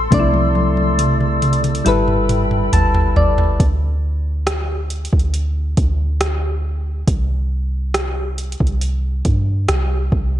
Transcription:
0.00 3.55 A4 medium
0.00 0.12 C5 medium
0.00 1.61 C6 medium
0.00 3.55 E6 medium
0.11 1.82 C2 loud
0.11 1.82 C3 medium
0.11 1.82 A3 medium
0.11 0.19 D4 medium
0.11 1.84 D5 medium
0.11 1.83 D5 medium
0.11 kick loud
0.11 closed hi-hat medium
0.11 high tom medium
0.20 1.85 E4 medium
0.34 high tom medium
0.55 high tom medium
0.77 high tom medium
0.99 closed hi-hat medium
0.99 mid tom medium
1.20 mid tom medium
1.42 closed hi-hat soft
1.42 mid tom medium
1.53 closed hi-hat soft
1.64 closed hi-hat soft
1.64 mid tom medium
1.75 closed hi-hat soft
1.85 2.70 G1 loud
1.85 3.56 G3 medium
1.85 3.56 E4 medium
1.85 3.57 A4 medium
1.85 3.57 B4 medium
1.85 3.58 G5 medium
1.85 3.58 B5 medium
1.85 closed hi-hat medium
1.85 mid tom medium
2.08 mid tom medium
2.29 closed hi-hat medium
2.29 mid tom loud
2.51 mid tom medium
2.73 3.15 G1 loud
2.73 3.13 A5 medium
2.73 closed hi-hat medium
2.73 floor tom loud
2.94 floor tom medium
3.16 3.58 G1 loud
3.16 3.57 D5 medium
3.16 floor tom loud
3.38 floor tom loud
3.60 5.08 D2 loud
3.60 kick loud
3.60 closed hi-hat medium
4.47 cross-stick loud
4.47 closed hi-hat medium
4.90 closed hi-hat medium
5.05 closed hi-hat soft
5.13 5.75 D2 medium
5.13 kick medium
5.19 closed hi-hat soft
5.34 closed hi-hat medium
5.77 7.04 D2 loud
5.77 kick loud
5.77 closed hi-hat medium
6.21 cross-stick loud
6.21 closed hi-hat medium
7.08 8.56 C2 loud
7.08 kick loud
7.08 closed hi-hat medium
7.94 cross-stick loud
7.94 closed hi-hat medium
8.38 closed hi-hat medium
8.52 closed hi-hat soft
8.60 9.23 C2 loud
8.60 kick medium
8.67 closed hi-hat soft
8.81 closed hi-hat medium
9.25 9.67 G2 loud
9.25 kick loud
9.25 closed hi-hat medium
9.68 10.10 C2 loud
9.68 cross-stick loud
9.68 closed hi-hat medium
10.12 10.39 C2 loud
10.12 kick medium

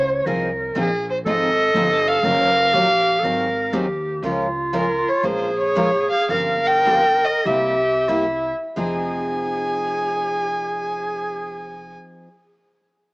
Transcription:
0.00 0.24 C#2 medium
0.00 0.27 C#5 loud
0.26 0.74 C2 medium
0.26 0.49 F3 medium
0.26 0.49 C4 medium
0.26 0.49 D#4 medium
0.26 0.49 G#4 medium
0.26 1.05 A#4 medium
0.76 1.24 A#1 medium
0.76 0.88 F3 medium
0.76 0.88 C4 medium
0.76 0.88 D#4 medium
0.76 0.88 G#4 medium
0.76 1.08 G#4 medium
1.10 1.17 C5 medium
1.25 1.73 G#1 medium
1.25 1.48 F3 medium
1.25 1.49 C4 medium
1.25 1.48 D#4 medium
1.25 1.49 G#4 medium
1.25 2.26 A4 loud
1.25 2.10 D#5 medium
1.74 2.22 G1 medium
1.74 1.87 F3 medium
1.74 1.88 C4 medium
1.74 1.88 D#4 medium
1.74 1.88 G#4 medium
2.08 3.74 F5 loud
2.23 2.72 F#1 medium
2.23 2.47 D#3 medium
2.23 2.47 F#3 medium
2.23 2.47 C#4 medium
2.23 2.47 D#4 medium
2.23 2.75 A#4 loud
2.23 2.47 A#4 medium
2.73 3.22 A#1 medium
2.73 2.86 D#3 medium
2.73 2.86 F#3 medium
2.73 2.86 C#4 medium
2.73 2.86 D#4 medium
2.73 3.21 G4 medium
2.73 2.86 A#4 medium
3.19 3.71 G#1 medium
3.19 3.25 A4 medium
3.24 3.46 D#3 medium
3.24 3.46 F#3 medium
3.24 3.47 C4 medium
3.24 3.47 D#4 medium
3.24 3.47 G#4 medium
3.24 3.75 A#4 loud
3.73 4.21 D#2 medium
3.73 3.85 D#3 medium
3.73 3.85 F#3 medium
3.73 3.85 C4 medium
3.73 3.85 D#4 medium
3.73 4.23 G4 medium
3.73 3.86 G#4 medium
4.22 5.03 C#2 medium
4.22 4.46 C#3 medium
4.22 4.46 F3 medium
4.22 4.47 G#3 medium
4.22 4.47 C#4 medium
4.22 4.47 F4 medium
4.22 5.27 F4 medium
4.22 4.47 A#4 medium
4.73 4.85 C#3 medium
4.73 4.85 F3 medium
4.73 4.85 G#3 medium
4.73 4.85 C#4 medium
4.73 4.85 F4 medium
4.73 4.85 A#4 medium
4.73 5.10 A#4 medium
5.09 5.27 C#5 medium
5.23 6.08 A#1 medium
5.23 5.48 F3 medium
5.23 5.48 G#3 medium
5.23 5.48 C#4 medium
5.23 5.48 F4 medium
5.23 6.32 G#4 medium
5.23 5.48 A#4 medium
5.23 5.58 C5 medium
5.58 6.08 C#5 medium
5.76 5.89 F3 medium
5.76 5.89 G#3 medium
5.76 5.89 C#4 medium
5.76 5.89 F4 medium
5.76 5.89 A#4 medium
6.10 6.28 F5 medium
6.29 7.22 G1 medium
6.29 6.55 C#3 medium
6.29 6.55 F3 medium
6.29 6.56 A#3 medium
6.29 6.55 F4 medium
6.29 6.55 G4 medium
6.29 7.47 A#4 medium
6.29 6.68 F5 loud
6.67 7.27 G5 loud
6.86 7.00 C#3 medium
6.86 7.00 F3 medium
6.86 7.00 A#3 medium
6.86 7.00 F4 medium
6.86 7.01 G4 medium
7.25 7.48 D#5 medium
7.45 8.51 C2 medium
7.45 7.74 C3 medium
7.45 7.74 G3 medium
7.45 7.74 A#3 medium
7.45 7.74 E4 medium
7.45 8.11 G4 medium
7.45 7.74 G4 medium
7.45 8.54 E5 medium
8.08 8.24 C3 medium
8.08 8.24 G3 medium
8.08 8.24 A#3 medium
8.08 8.24 E4 medium
8.08 8.60 E4 medium
8.08 8.24 G4 medium
8.77 11.94 F1 medium
8.77 12.27 F3 medium
8.77 12.27 C4 medium
8.77 12.28 D#4 medium
8.77 11.94 G#4 medium
8.77 12.29 G#4 medium
8.77 11.96 G#5 medium

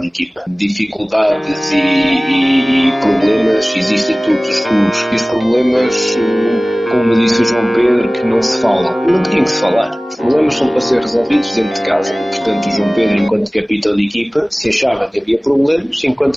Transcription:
1.29 2.38 D#3 medium
1.29 5.70 D#4 medium
1.29 5.70 F4 medium
1.29 5.71 G4 medium
1.72 2.08 D#5 medium
2.10 2.84 G5 loud
2.42 3.50 C#3 medium
2.84 3.20 F5 medium
3.21 3.56 D#5 medium
3.53 4.61 C3 medium
3.53 4.30 D#5 medium
4.30 4.65 C#5 medium
4.64 5.45 A#2 medium
4.64 5.41 D#5 medium
5.41 5.78 C5 medium
5.74 6.82 G#2 medium
5.74 10.15 C4 medium
5.74 10.15 F#4 medium
5.74 10.15 A#4 medium
5.74 8.68 A#4 medium
6.86 7.94 A#2 medium
7.97 9.05 C3 medium
9.08 9.89 D#3 medium
10.18 11.26 D#2 medium
10.18 13.28 C#4 medium
10.18 13.28 F4 medium
10.18 13.28 G4 medium
11.30 12.37 G2 medium
11.30 11.70 G5 loud
11.72 11.81 F5 medium
12.08 12.81 F5 medium
12.41 13.28 F2 medium
12.81 13.13 D#5 medium
13.19 13.28 C#5 medium

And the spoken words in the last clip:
de equipa. Dificuldades e, e, e problemas existem em todos os clubes. E os problemas hum, como disse o João Pedro, que não se falam. Não tinham que se falar. Os problemas são para ser resolvidos dentro de casa. E, portanto, o João Pedro, enquanto capitão de equipa, se achava que havia problemas, enquanto